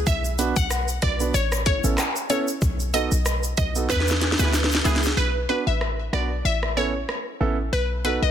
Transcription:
0.07 0.52 B1 loud
0.07 0.22 E5 medium
0.07 kick loud
0.07 shaker medium
0.24 shaker medium
0.39 0.53 B3 medium
0.39 0.53 D4 medium
0.39 0.53 F#4 medium
0.39 0.53 B4 medium
0.39 closed hi-hat medium
0.39 shaker medium
0.56 0.98 B1 loud
0.56 0.68 F#5 medium
0.56 kick medium
0.56 shaker medium
0.70 cross-stick loud
0.70 shaker medium
0.88 shaker medium
1.02 1.31 B1 loud
1.02 1.10 F#4 soft
1.02 1.10 B4 medium
1.02 1.18 D5 medium
1.02 kick medium
1.02 cross-stick loud
1.02 closed hi-hat medium
1.02 shaker soft
1.20 1.32 B3 medium
1.20 1.32 D4 medium
1.20 1.32 F#4 medium
1.20 1.32 B4 medium
1.20 shaker medium
1.34 1.80 A1 loud
1.34 1.49 C#5 medium
1.34 shaker medium
1.52 cross-stick loud
1.52 shaker medium
1.66 1.73 E4 soft
1.66 1.73 A4 medium
1.66 1.81 C#5 medium
1.66 kick medium
1.66 closed hi-hat medium
1.66 shaker medium
1.84 1.97 A1 medium
1.84 1.95 B3 medium
1.84 1.95 C#4 medium
1.84 1.95 E4 medium
1.84 1.95 A4 medium
1.84 shaker medium
1.98 cross-stick loud
1.98 clap loud
1.98 shaker medium
2.16 shaker medium
2.30 2.44 B3 medium
2.30 2.44 C#4 medium
2.30 2.44 E4 medium
2.30 2.44 A4 medium
2.30 2.45 C#5 medium
2.30 closed hi-hat medium
2.30 shaker medium
2.48 shaker medium
2.62 3.08 B1 loud
2.62 kick loud
2.62 shaker medium
2.80 shaker medium
2.94 3.08 B3 medium
2.94 3.08 D#4 medium
2.94 3.08 F#4 medium
2.94 3.08 A4 medium
2.94 3.09 D#5 medium
2.94 closed hi-hat medium
2.94 shaker medium
3.12 3.54 B1 loud
3.12 shaker medium
3.26 cross-stick loud
3.26 shaker medium
3.43 shaker medium
3.57 3.87 B1 loud
3.57 3.65 F#4 soft
3.57 3.65 B4 soft
3.57 3.73 D#5 medium
3.57 kick medium
3.57 closed hi-hat medium
3.57 shaker soft
3.57 shaker medium
3.75 3.87 B3 medium
3.75 3.87 D#4 medium
3.75 3.87 F#4 medium
3.75 3.87 A4 medium
3.75 shaker medium
3.90 4.35 E2 loud
3.90 4.05 B4 loud
3.90 kick medium
3.90 snare medium
3.90 shaker medium
4.00 snare medium
4.08 snare medium
4.08 shaker medium
4.21 4.29 G#4 soft
4.21 4.29 B4 soft
4.21 snare medium
4.21 closed hi-hat medium
4.21 shaker medium
4.32 snare medium
4.39 4.81 D2 medium
4.39 4.51 B3 medium
4.39 4.51 E4 medium
4.39 4.51 G#4 medium
4.39 4.51 B4 medium
4.39 snare medium
4.39 shaker medium
4.53 snare medium
4.53 shaker medium
4.64 snare medium
4.71 snare loud
4.71 shaker medium
4.85 5.14 C#2 medium
4.85 5.00 B3 medium
4.85 5.00 E4 medium
4.85 5.00 G#4 medium
4.85 5.00 B4 medium
4.85 snare medium
4.85 closed hi-hat medium
4.85 shaker medium
4.96 snare loud
5.03 snare medium
5.03 shaker medium
5.17 5.46 B1 loud
5.17 5.32 B4 loud
5.49 5.63 B3 medium
5.49 5.63 D4 medium
5.49 5.64 F#4 medium
5.49 5.64 B4 medium
5.67 6.09 A1 medium
5.67 5.94 E5 medium
5.81 cross-stick medium
6.13 6.42 B1 loud
6.13 6.27 B3 medium
6.13 6.27 D4 medium
6.13 6.27 F#4 medium
6.13 6.27 B4 medium
6.13 6.40 D5 medium
6.13 cross-stick medium
6.45 7.05 A1 loud
6.45 6.60 E5 medium
6.63 cross-stick medium
6.77 6.91 B3 medium
6.77 6.91 C#4 medium
6.77 6.91 E4 medium
6.77 6.91 A4 medium
6.77 6.92 C#5 medium
7.09 cross-stick medium
7.40 7.70 A1 medium
7.40 7.55 B3 medium
7.40 7.55 C#4 medium
7.40 7.55 E4 medium
7.40 7.55 A4 loud
7.73 8.18 B1 loud
7.73 7.88 B4 loud
8.04 8.19 B3 medium
8.04 8.19 D#4 medium
8.04 8.19 F#4 medium
8.04 8.19 A4 medium
8.04 8.20 B4 medium
8.04 closed hi-hat medium
8.22 8.31 B1 medium
8.22 8.31 D#5 medium

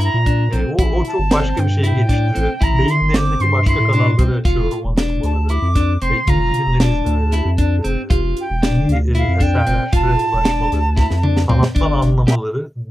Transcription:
0.00 0.17 E4 medium
0.00 0.57 A#5 medium
0.00 closed hi-hat medium
0.14 0.49 A#2 medium
0.26 0.43 D4 medium
0.26 kick medium
0.26 closed hi-hat soft
0.52 0.65 A#1 medium
0.52 0.69 C4 medium
0.52 closed hi-hat medium
0.79 1.02 A1 loud
0.79 1.13 E4 medium
0.79 kick loud
0.79 closed hi-hat medium
1.05 1.61 A5 medium
1.05 closed hi-hat medium
1.19 1.54 G1 loud
1.31 1.65 C4 medium
1.31 snare loud
1.31 closed hi-hat medium
1.57 1.93 G2 medium
1.57 1.84 G5 medium
1.57 closed hi-hat medium
1.83 2.00 E4 medium
1.83 2.64 G5 medium
1.83 closed hi-hat medium
1.97 2.32 A2 medium
2.09 2.26 D4 medium
2.09 kick medium
2.09 closed hi-hat medium
2.35 2.48 A1 medium
2.35 2.52 C4 medium
2.35 closed hi-hat medium
2.61 2.85 A1 loud
2.61 2.95 E4 medium
2.61 2.91 A#5 medium
2.61 kick medium
2.61 closed hi-hat medium
2.88 3.17 C6 medium
2.88 closed hi-hat medium
3.01 3.36 G1 medium
3.14 3.48 C4 medium
3.14 3.42 D6 medium
3.14 snare loud
3.14 closed hi-hat medium
3.40 3.76 G2 medium
3.40 3.67 C6 medium
3.40 closed hi-hat medium
3.66 3.83 E4 medium
3.66 4.22 C6 medium
3.66 kick medium
3.66 closed hi-hat medium
3.80 4.15 A2 medium
3.93 4.10 D4 medium
3.93 closed hi-hat medium
4.19 4.30 C2 medium
4.19 4.37 C4 medium
4.19 kick medium
4.19 closed hi-hat medium
4.45 4.69 F1 loud
4.45 4.79 F4 medium
4.45 kick medium
4.45 closed hi-hat medium
4.71 closed hi-hat medium
4.84 5.20 E1 loud
4.97 5.31 D4 medium
4.97 snare medium
4.97 closed hi-hat medium
5.23 5.59 D2 medium
5.23 5.51 A5 medium
5.23 closed hi-hat medium
5.49 5.67 E4 medium
5.49 6.03 D6 medium
5.49 closed hi-hat medium
5.62 5.98 F2 medium
5.75 5.92 D4 medium
5.75 kick medium
5.75 snare soft
5.75 closed hi-hat medium
6.02 6.14 F1 medium
6.02 6.19 C4 medium
6.02 6.30 C6 medium
6.02 closed hi-hat medium
6.27 6.52 F1 loud
6.27 6.62 F4 medium
6.27 6.83 A#5 medium
6.27 kick medium
6.27 closed hi-hat medium
6.54 closed hi-hat medium
6.67 7.02 E1 medium
6.80 7.14 D4 medium
6.80 7.85 A5 medium
6.80 snare medium
6.80 closed hi-hat medium
7.06 7.42 D2 medium
7.06 closed hi-hat medium
7.32 7.50 E4 medium
7.32 snare soft
7.32 closed hi-hat medium
7.45 7.81 F2 medium
7.58 7.75 D4 medium
7.58 kick medium
7.58 closed hi-hat medium
7.84 7.97 F1 medium
7.84 8.01 C4 medium
7.84 closed hi-hat medium
8.10 8.34 F1 medium
8.10 8.44 F4 medium
8.10 kick loud
8.10 closed hi-hat medium
8.37 8.87 G5 medium
8.37 closed hi-hat medium
8.50 8.85 E1 medium
8.62 8.96 D4 medium
8.62 snare loud
8.62 closed hi-hat medium
8.89 9.24 D2 medium
8.89 8.97 F5 medium
8.89 closed hi-hat medium
9.15 9.32 E4 medium
9.15 9.43 F5 medium
9.15 closed hi-hat medium
9.28 9.64 F2 medium
9.40 9.57 D4 medium
9.40 9.94 G5 loud
9.40 kick medium
9.40 closed hi-hat medium
9.67 9.79 F1 medium
9.67 9.84 C4 medium
9.67 closed hi-hat medium
9.93 10.17 F1 loud
9.93 10.27 F4 medium
9.93 11.47 A5 medium
9.93 kick loud
9.93 closed hi-hat medium
10.19 closed hi-hat medium
10.33 10.68 E1 loud
10.45 10.79 D4 medium
10.45 snare loud
10.45 closed hi-hat medium
10.72 11.07 D2 medium
10.72 snare soft
10.72 closed hi-hat medium
10.96 11.14 E4 medium
10.96 kick medium
10.96 snare medium
11.10 11.46 F2 medium
11.10 snare soft
11.23 11.41 D4 medium
11.23 mid tom medium
11.37 snare medium
11.49 11.62 D2 medium
11.49 11.67 C4 medium
11.49 floor tom medium
11.63 snare medium
11.75 12.00 G1 medium
11.75 12.09 D4 medium
11.75 kick medium
11.75 closed hi-hat medium
12.02 12.26 G1 medium
12.02 snare soft
12.02 closed hi-hat medium
12.27 12.36 G4 medium
12.27 12.36 E5 medium
12.27 snare loud
12.27 closed hi-hat medium

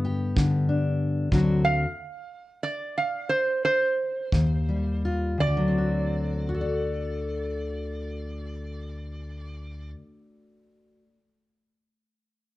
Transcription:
0.00 1.29 G2 medium
0.00 0.35 D3 medium
0.00 1.29 B3 medium
0.05 1.28 G4 medium
0.36 1.31 D3 medium
0.36 kick medium
0.69 1.29 D4 medium
1.31 1.83 D2 medium
1.31 1.84 D3 medium
1.31 1.65 F#3 medium
1.31 1.84 C4 medium
1.31 1.85 F#4 medium
1.31 kick medium
1.64 2.60 F5 medium
2.63 2.95 D5 medium
2.98 3.29 F5 medium
3.29 3.62 C5 medium
3.65 5.01 C5 medium
4.32 5.37 D#2 medium
4.32 kick medium
4.69 5.37 G3 medium
5.05 5.37 F4 medium
5.38 9.92 D2 medium
5.38 9.90 D5 loud
5.47 10.01 D3 medium
5.57 6.48 F#3 medium
5.68 6.54 C4 medium
5.78 6.49 F#4 soft
6.49 11.03 F#4 medium
6.54 11.08 A4 medium
6.61 11.15 D5 medium

